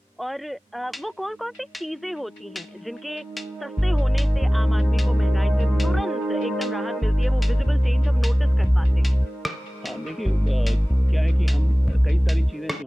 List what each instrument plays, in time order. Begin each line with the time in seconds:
0.53 analog synth pad G#3
0.68 analog synth pad D#4
0.94 closed hi-hat
1.75 closed hi-hat
2.56 closed hi-hat
2.94 analog synth pad A#4
3.37 closed hi-hat
3.46 analog synth pad C5
3.77 analog synth bass G#1
4.18 closed hi-hat
4.41 analog synth bass C2
4.99 closed hi-hat
5.80 closed hi-hat
6.61 closed hi-hat
7.02 analog synth bass G#1
7.42 closed hi-hat
7.66 analog synth bass C2
8.24 closed hi-hat
8.64 kick
9.05 closed hi-hat
9.45 cross-stick
9.86 closed hi-hat
10.25 analog synth bass G#1
10.67 closed hi-hat
10.90 analog synth bass C2
11.48 closed hi-hat
11.88 kick
12.29 closed hi-hat
12.70 cross-stick